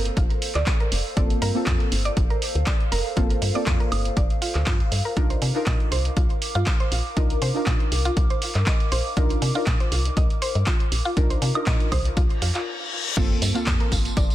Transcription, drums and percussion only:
0.05 closed hi-hat medium
0.17 kick loud
0.17 closed hi-hat medium
0.30 closed hi-hat soft
0.42 open hi-hat loud
0.55 clap soft
0.55 closed hi-hat soft
0.66 kick loud
0.66 clap loud
0.66 closed hi-hat medium
0.80 closed hi-hat soft
0.92 open hi-hat medium
1.17 kick loud
1.17 closed hi-hat medium
1.30 closed hi-hat medium
1.42 open hi-hat loud
1.66 kick loud
1.66 clap loud
1.66 closed hi-hat medium
1.80 closed hi-hat soft
1.92 open hi-hat loud
2.05 closed hi-hat soft
2.17 kick loud
2.17 closed hi-hat medium
2.30 closed hi-hat soft
2.42 open hi-hat loud
2.55 closed hi-hat soft
2.66 kick loud
2.66 clap loud
2.66 closed hi-hat medium
2.80 closed hi-hat soft
2.92 open hi-hat medium
3.17 kick loud
3.17 closed hi-hat medium
3.30 closed hi-hat medium
3.42 open hi-hat loud
3.66 kick loud
3.66 clap loud
3.66 closed hi-hat medium
3.80 closed hi-hat soft
3.92 open hi-hat medium
3.92 high woodblock medium
4.05 closed hi-hat soft
4.17 kick loud
4.17 closed hi-hat medium
4.30 closed hi-hat soft
4.42 open hi-hat loud
4.55 clap soft
4.55 closed hi-hat soft
4.66 kick loud
4.66 clap loud
4.66 closed hi-hat medium
4.80 closed hi-hat soft
4.92 open hi-hat medium
5.17 kick loud
5.17 closed hi-hat medium
5.30 closed hi-hat soft
5.42 open hi-hat loud
5.66 kick loud
5.66 clap loud
5.66 closed hi-hat medium
5.80 closed hi-hat soft
5.92 open hi-hat medium
6.05 closed hi-hat soft
6.17 kick loud
6.17 closed hi-hat medium
6.30 closed hi-hat soft
6.42 open hi-hat loud
6.55 closed hi-hat soft
6.66 kick loud
6.66 clap loud
6.66 closed hi-hat medium
6.80 closed hi-hat soft
6.92 open hi-hat medium
7.17 kick loud
7.17 closed hi-hat medium
7.30 closed hi-hat medium
7.42 open hi-hat loud
7.66 kick loud
7.66 clap loud
7.66 closed hi-hat medium
7.80 closed hi-hat soft
7.92 open hi-hat medium
8.05 closed hi-hat medium
8.17 kick loud
8.17 closed hi-hat medium
8.30 closed hi-hat soft
8.42 open hi-hat loud
8.55 clap soft
8.55 closed hi-hat soft
8.66 kick loud
8.66 clap loud
8.66 closed hi-hat medium
8.80 closed hi-hat soft
8.92 open hi-hat medium
9.17 kick loud
9.17 closed hi-hat medium
9.30 closed hi-hat medium
9.42 open hi-hat loud
9.66 kick loud
9.66 clap loud
9.66 closed hi-hat medium
9.80 closed hi-hat soft
9.92 open hi-hat medium
10.05 closed hi-hat medium
10.17 kick loud
10.17 closed hi-hat medium
10.30 closed hi-hat soft
10.42 open hi-hat loud
10.55 closed hi-hat soft
10.66 kick loud
10.66 clap loud
10.66 closed hi-hat medium
10.80 closed hi-hat soft
10.92 open hi-hat medium
11.17 kick loud
11.17 closed hi-hat medium
11.30 closed hi-hat medium
11.42 open hi-hat loud
11.55 closed hi-hat soft
11.55 high woodblock medium
11.66 kick loud
11.66 clap loud
11.66 closed hi-hat medium
11.80 closed hi-hat soft
11.92 kick medium
11.92 open hi-hat medium
11.92 high woodblock medium
12.05 closed hi-hat medium
12.17 kick loud
12.17 closed hi-hat medium
12.30 closed hi-hat soft
12.42 open hi-hat loud
12.55 clap soft
12.55 closed hi-hat soft
13.17 kick loud
13.17 closed hi-hat medium
13.17 crash loud
13.17 tambourine soft
13.42 open hi-hat loud
13.42 tambourine medium
13.55 closed hi-hat medium
13.55 tambourine soft
13.66 kick loud
13.66 clap loud
13.66 closed hi-hat medium
13.66 tambourine soft
13.80 closed hi-hat soft
13.92 kick medium
13.92 open hi-hat medium
13.92 tambourine medium
14.05 closed hi-hat medium
14.05 tambourine soft
14.17 kick loud
14.17 closed hi-hat medium
14.17 tambourine soft
14.30 closed hi-hat soft
14.30 tambourine soft

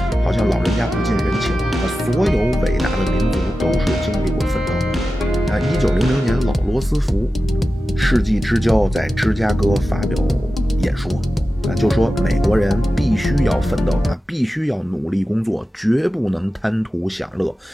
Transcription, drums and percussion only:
0.12 kick loud
0.12 closed hi-hat medium
0.25 mid tom medium
0.39 closed hi-hat medium
0.52 closed hi-hat medium
0.52 mid tom medium
0.65 kick loud
0.65 snare loud
0.65 closed hi-hat medium
0.92 closed hi-hat medium
1.06 closed hi-hat medium
1.19 kick loud
1.19 closed hi-hat medium
1.33 snare soft
1.33 mid tom medium
1.46 closed hi-hat medium
1.59 closed hi-hat medium
1.73 kick loud
1.73 snare loud
1.73 closed hi-hat medium
1.99 closed hi-hat medium
2.13 closed hi-hat medium
2.26 kick loud
2.26 closed hi-hat medium
2.53 closed hi-hat medium
2.66 closed hi-hat medium
2.80 kick loud
2.80 snare loud
2.80 closed hi-hat medium
3.07 closed hi-hat medium
3.20 closed hi-hat medium
3.33 kick loud
3.33 snare soft
3.33 closed hi-hat medium
3.60 closed hi-hat medium
3.74 closed hi-hat medium
3.74 mid tom medium
3.87 kick loud
3.87 snare loud
3.87 closed hi-hat medium
4.14 closed hi-hat medium
4.27 closed hi-hat medium
4.41 kick loud
4.41 closed hi-hat medium
4.54 mid tom medium
4.67 closed hi-hat medium
4.81 closed hi-hat medium
4.81 mid tom medium
4.94 kick loud
4.94 snare loud
4.94 closed hi-hat medium
5.21 closed hi-hat medium
5.34 closed hi-hat medium
5.48 kick loud
5.48 closed hi-hat medium
5.61 snare soft
5.61 mid tom medium
5.74 closed hi-hat medium
5.88 closed hi-hat medium
6.01 kick loud
6.01 snare loud
6.01 closed hi-hat medium
6.28 closed hi-hat medium
6.41 closed hi-hat medium
6.55 kick loud
6.55 closed hi-hat medium
6.55 mid tom soft
6.82 closed hi-hat medium
6.95 closed hi-hat medium
7.08 kick loud
7.08 closed hi-hat medium
7.08 mid tom soft
7.35 closed hi-hat medium
7.49 closed hi-hat medium
7.62 kick loud
7.62 closed hi-hat medium
7.62 mid tom medium
7.89 closed hi-hat medium
8.02 closed hi-hat medium
8.02 mid tom medium
8.16 kick loud
8.16 closed hi-hat medium
8.16 mid tom medium
8.42 closed hi-hat medium
8.56 closed hi-hat medium
8.69 kick loud
8.69 closed hi-hat loud
8.69 mid tom medium
8.82 mid tom medium
8.96 closed hi-hat medium
9.09 closed hi-hat medium
9.09 mid tom medium
9.23 kick loud
9.23 closed hi-hat medium
9.23 mid tom medium
9.49 closed hi-hat medium
9.63 closed hi-hat medium
9.76 kick loud
9.76 closed hi-hat medium
9.76 mid tom medium
9.90 mid tom medium
10.03 closed hi-hat medium
10.16 closed hi-hat medium
10.30 kick loud
10.30 closed hi-hat medium
10.30 mid tom medium
10.57 closed hi-hat medium
10.70 closed hi-hat medium
10.83 kick loud
10.83 closed hi-hat medium
10.83 mid tom medium
11.10 closed hi-hat medium
11.10 mid tom medium
11.24 closed hi-hat medium
11.37 kick loud
11.37 closed hi-hat medium
11.37 mid tom medium
11.64 closed hi-hat medium
11.64 mid tom medium
11.77 closed hi-hat medium
11.90 kick loud
11.90 closed hi-hat medium
11.90 mid tom medium
12.17 closed hi-hat medium
12.17 mid tom medium
12.31 closed hi-hat medium
12.31 mid tom medium
12.44 kick loud
12.44 closed hi-hat medium
12.44 mid tom medium
12.71 closed hi-hat medium
12.71 mid tom medium
12.84 closed hi-hat medium
12.98 kick loud
12.98 closed hi-hat medium
12.98 mid tom medium
13.11 mid tom medium
13.24 closed hi-hat medium
13.24 mid tom medium
13.38 closed hi-hat medium
13.38 mid tom medium
13.51 kick loud
13.51 closed hi-hat medium
13.51 mid tom medium
13.65 mid tom medium
13.78 closed hi-hat medium
13.78 mid tom loud
13.91 closed hi-hat medium
13.91 mid tom medium
14.05 kick loud
14.05 closed hi-hat medium
14.05 mid tom loud

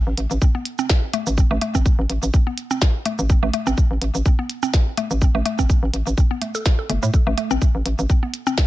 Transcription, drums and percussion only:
0.18 closed hi-hat loud
0.31 cabasa medium
0.42 kick loud
0.42 cabasa soft
0.65 closed hi-hat medium
0.79 cabasa medium
0.89 kick loud
0.89 snare loud
0.89 cabasa soft
1.14 closed hi-hat medium
1.27 cabasa medium
1.38 kick loud
1.38 cabasa soft
1.61 closed hi-hat medium
1.75 kick medium
1.75 cabasa medium
1.86 kick loud
1.86 cabasa soft
2.10 closed hi-hat medium
2.23 cabasa medium
2.34 kick loud
2.34 cabasa soft
2.58 closed hi-hat medium
2.71 cabasa medium
2.82 kick loud
2.82 snare loud
2.82 cabasa soft
3.06 closed hi-hat loud
3.19 cabasa soft
3.30 kick loud
3.30 cabasa soft
3.54 closed hi-hat loud
3.67 cabasa medium
3.78 kick loud
3.78 cabasa soft
4.02 closed hi-hat loud
4.15 cabasa soft
4.26 kick loud
4.26 cabasa soft
4.50 closed hi-hat loud
4.63 cabasa medium
4.74 kick loud
4.74 snare loud
4.74 cabasa soft
4.97 closed hi-hat medium
5.11 cabasa soft
5.22 kick loud
5.22 cabasa soft
5.46 closed hi-hat medium
5.59 kick medium
5.59 cabasa medium
5.70 kick loud
5.70 cabasa soft
5.94 closed hi-hat loud
6.07 cabasa soft
6.18 kick loud
6.18 cabasa soft
6.42 closed hi-hat loud
6.55 cabasa medium
6.66 kick loud
6.66 snare loud
6.66 cabasa soft
6.90 closed hi-hat medium
7.03 cabasa soft
7.14 kick loud
7.14 cabasa soft
7.38 closed hi-hat medium
7.51 cabasa soft
7.62 kick loud
7.62 cabasa soft
7.86 closed hi-hat medium
7.99 cabasa medium
8.10 kick loud
8.10 cabasa soft
8.34 closed hi-hat loud
8.47 cabasa medium
8.58 kick loud
8.58 snare loud
8.58 cabasa soft

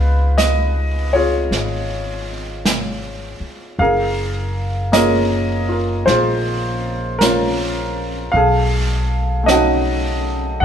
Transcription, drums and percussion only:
0.38 brush sweep soft
0.38 snare soft
0.38 hi-hat pedal soft
1.52 brush sweep soft
1.52 snare soft
2.66 brush sweep soft
2.66 snare soft
2.66 hi-hat pedal soft
3.79 brush sweep soft
4.93 brush sweep soft
4.93 snare soft
4.93 hi-hat pedal soft
6.07 brush sweep soft
6.07 snare soft
7.21 brush sweep soft
7.21 snare soft
7.21 hi-hat pedal soft
8.35 brush sweep soft
9.48 brush sweep soft
9.48 snare soft
9.48 hi-hat pedal soft

